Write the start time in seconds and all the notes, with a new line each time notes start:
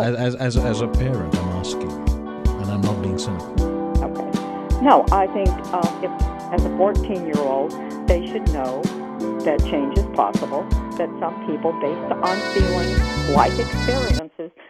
0.55 B2 A3 D4 F#4, kick, closed hi-hat
0.59 B4
0.94 kick, closed hi-hat
1.13 A3 D4 F#4, closed hi-hat
1.32 B2 A3 D4 F#4, snare, closed hi-hat
1.51 closed hi-hat
1.69 B2 A3 D4 F#4, closed hi-hat
1.89 closed hi-hat
2.07 kick, closed hi-hat
2.26 A3 D4 F#4
2.45 B2 A3 D4 F#4, kick, closed hi-hat
2.64 closed hi-hat
2.82 B2 A3 D4 F#4 B4, snare, closed hi-hat
3.19 B2 A3 D4 F#4, closed hi-hat
3.39 closed hi-hat
3.55 E3 G3 B3 D4 E4, kick, closed hi-hat
3.60 G4 B4
3.95 kick, closed hi-hat
4.14 B3 D4 G4, closed hi-hat
4.33 E3 B3 D4 G4, snare, closed hi-hat
4.70 E3 B3 D4 G4, kick, closed hi-hat
4.89 B3 D4 G4, closed hi-hat
5.07 kick, closed hi-hat
5.26 B3 D4 G4
5.46 E3 B3 D4 G4, kick, closed hi-hat
5.64 snare, closed hi-hat
5.82 E3 B3 D4 G4, snare, closed hi-hat
6.19 E3 B3 D4 G4, kick, closed hi-hat
6.40 closed hi-hat
6.56 D3 A3 C4 D4 F#4, kick, closed hi-hat
6.61 C5
6.95 kick, closed hi-hat
7.14 A3 C4 F#4, closed hi-hat
7.33 D3 A3 C4 F#4, snare, closed hi-hat
7.70 D3 A3 C4 F#4, closed hi-hat
7.90 closed hi-hat
8.08 kick, closed hi-hat
8.27 A3 C4 F#4, closed hi-hat
8.46 D3 A3 C4 F#4, kick, closed hi-hat
8.65 snare, closed hi-hat
8.83 D3 A3 C4 F#4, snare, closed hi-hat
9.19 C3 G3 A3 E4 G4, closed hi-hat
9.23 A3 E4 C5
9.40 closed hi-hat
9.59 C3 G3 A3 E4, kick, closed hi-hat
9.96 kick, closed hi-hat
10.15 G3 A3 E4, closed hi-hat
10.34 C3 G3 A3 E4, snare, closed hi-hat
10.53 closed hi-hat
10.71 C3 G3 A3 E4, kick, closed hi-hat
10.91 closed hi-hat
11.28 G3 A3 E4
11.46 C3 G3 A3 E4
11.65 G3 A3 E4
11.84 C3 G3 A3 E4 C5
12.03 D5
12.22 C3 G3 A3 E4 F#4 E5
12.40 C5
12.57 B1 B2 A3 D4 F#4, kick, crash
12.61 F#4 B4
12.97 B2 A3 D4 F#4 A4, kick, closed hi-hat
13.16 D2, closed hi-hat
13.34 C2 B2 A3 D4 F#4 A4, snare, closed hi-hat
13.72 B1 B2 A3 D4 F#4 B4, closed hi-hat
13.90 A3 D4 F#4
14.10 B2 B4, kick, closed hi-hat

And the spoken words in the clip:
as, as, as a parent, I'm asking you, and I'm not being cynical. Okay. No, I think um, if, as a 14 year old, they should know that change is possible, that some people, based on feelings, life experiences,